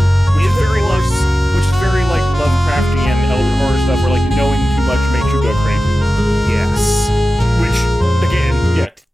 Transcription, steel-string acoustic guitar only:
Already playing: F#2 C#4
0.29 A#3
0.60 C#4
0.91 F#4
1.21 A#3
1.53 C#4
1.84 A#3
2.15 C#4
2.45 F2
2.76 G#3
3.06 C4
3.37 F4
3.68 G#3
4.00 C4
4.31 G#3
4.62 C4
4.93 C#3
5.23 G#3
5.54 D#4
5.84 F4
6.17 G#3
6.46 D#4
6.78 G#3
7.08 D#4
7.40 A#2
7.70 G#3
8.02 C#4
8.33 F4
8.64 G#3

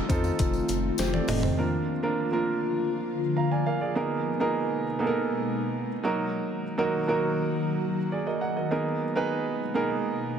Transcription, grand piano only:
Already playing: C4 D#4 F4 A4
0.09 C4 D#4 F4 A4
0.99 G4 C5
1.13 A4 D5
1.28 A4 D#5
1.43 G4 C5
1.57 F3 A#3 D4 F4 A#4
2.02 F3 A#3 D4 F4 A#4
2.32 F3 A#3 D4 F4 A#4
3.37 F5 A#5
3.51 D5 G#5
3.66 A#4 F5
3.81 G#4 D5
3.95 A#3 B3 D#4 G#4 A#4
4.40 A#3 B3 D#4 G#4 A#4
4.99 A#3 B3 D#4 G#4 A4
5.07 A#4
6.03 F#3 A#3 D#4 F#4 A#4
6.78 F#3 A#3 D#4 F#4 A#4
7.08 F#3 A#3 D#4 F#4 A#4
8.12 G#4 D5
8.27 A#4 D#5
8.41 F#5
8.57 A#4 D#5
8.71 A#3 B3 D#4 G#4 A#4
9.15 B3 D#4 G#4 A#4 B4
9.74 A#3 B3 D#4 G#4 A#4

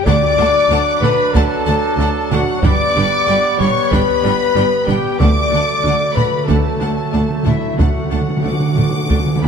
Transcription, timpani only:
0.06 D3
5.19 D3
5.35 D3
5.42 D3
5.49 D3
5.57 D3
5.72 D3
5.80 D3
5.87 D3
5.94 D3
6.01 D3
6.09 D3
6.24 D3
6.31 D3
6.39 D3
6.46 D3
6.54 D3
6.61 D3
6.68 D3
6.75 D3
6.83 D3
6.91 D3
6.98 D3
7.05 D3
7.14 D3
7.21 D3
7.29 D3
7.36 D3
7.43 D3
7.51 D3
7.58 D3
7.66 D3
7.74 D3
7.82 D3
7.89 D3
7.98 D3
8.05 D3
8.13 D3
8.21 D3
8.29 D3
8.37 D3
8.44 D3
8.52 D3
8.60 D3
8.68 D3
8.75 D3
8.83 D3
8.89 D3
8.98 D3
9.05 D3
9.12 D3
9.19 D3
9.27 D3
9.36 D3
9.44 D3

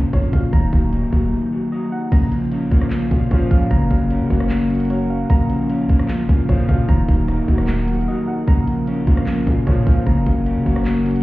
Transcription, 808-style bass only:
Already playing: A#1
0.13 F2
0.33 A#2
0.53 D#1
0.73 D#1
1.03 C#1
1.13 D#1
2.12 A#1
2.71 A#1
3.11 A#2
3.31 A#2
3.51 A#1
3.71 F#1
3.91 F#1
4.20 C#3
4.30 F#1
5.30 A#1
5.89 A#1
6.19 A1
6.29 A#1
6.49 F2
6.69 A#2
6.89 D#1
7.09 D#1
7.38 C#1
7.48 D#1
8.48 A#1
9.07 A#1
9.47 A#2
9.67 A#2
9.87 A#1
10.07 F#1
10.26 F#1
10.56 C#3
10.66 F#1

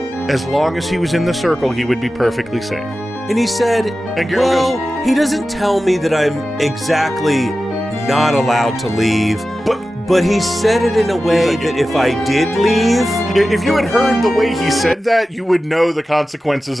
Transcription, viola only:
Already playing: C4
0.13 C4
0.36 C4
0.83 D#4
1.06 C#4
1.29 C#4
1.77 A#3
2.25 A#3
2.47 D#4
2.70 C4
2.93 D#4
3.16 C4
3.38 G3
3.61 A#3
3.83 G3
4.06 A#3
4.30 F4
4.52 C#4
4.74 E4
4.97 D4
5.19 G#3
5.42 A#3
5.65 G3
5.89 A#3
6.12 D#4
6.35 C4
6.58 D#4
6.81 C4
7.04 G4
7.27 D#4
7.49 G4
7.71 D#4
7.94 A#3
8.18 C#4
8.40 A#3
8.64 C4
8.87 G#3
9.11 C4
9.34 G#3
9.59 C4
9.83 G#3
10.75 A#3
11.65 C4
11.88 C#4
12.11 C4
12.57 A#3
13.01 G#3
13.23 G3
13.45 G#3
13.67 G#3
13.90 A#3
14.34 C4
14.57 C#4
14.79 C4

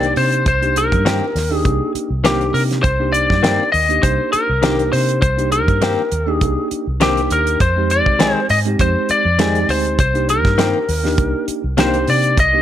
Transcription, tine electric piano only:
Already playing: A#3 D4 D#4 G4
0.62 A#3 D4 D#4 G4
1.50 A#3 D4 D#4 G4
2.23 A#3 D4 D#4 G4
3.00 A#3 D4 D#4 G4
3.89 A#3 D4 D#4 G4
4.62 A#3 D4 D#4 G4
5.37 A#3 D4 D#4 G4
6.27 A#3 D4 D#4 G4
7.00 A#3 D4 D#4 G4
7.76 G#3 C4 D#4 G4
8.65 G#3 C4 D#4 G4
9.38 G#3 C4 D#4 G4
10.14 A#3 D4 D#4 G4
11.04 A#3 D4 D#4 G4
11.77 A#3 D4 D#4 G4
12.53 A#3 D4 D#4 G4

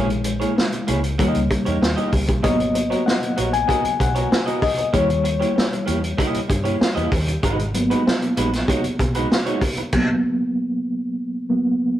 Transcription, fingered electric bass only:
Already playing: A#1
0.89 C#2
1.19 D#2
1.36 C#2
1.67 E2
1.82 D#2
2.13 C#2
2.29 B1
2.44 G#1
3.38 A#1
3.84 muted fingered electric bass stroke
4.00 B1
4.94 D#2
5.88 E2
6.35 muted fingered electric bass stroke
6.50 G2
6.97 E2
7.12 D#2
7.43 G#1
8.37 A#1
8.85 muted fingered electric bass stroke
9.00 B1

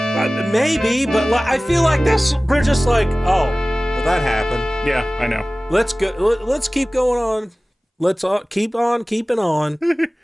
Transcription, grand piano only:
0.14 C4 E4 G4 C5
1.06 C4 D4 F#4 A4
1.98 A#3 D4 E4 G4
2.48 F2
2.54 F3
2.61 A3
2.67 D#4
2.73 G4
3.06 C5
3.14 D#5
3.22 G5
3.31 C6
3.40 D#6
3.52 G6
3.63 C7

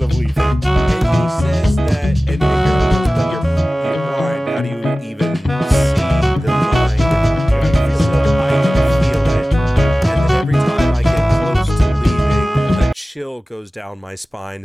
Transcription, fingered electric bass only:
0.00 C#2
0.37 C#2
0.63 C#2
1.02 A#2
1.38 E2
1.64 C#2
2.02 C#2
2.41 C#2
2.65 C#2
3.05 A#2
3.43 E2
5.71 C#2
6.10 C#2
6.47 C#3
6.72 B1
7.11 G#1
7.48 G#1
7.74 C#2
8.13 C#2
8.50 C#3
8.74 B1
9.14 G#1
9.51 G#1
9.77 C#2
10.15 C#2
10.51 C#3
10.78 B1
11.16 G#1
11.54 G#1
11.79 C#2
12.19 C#2
12.56 C#3
12.81 B1

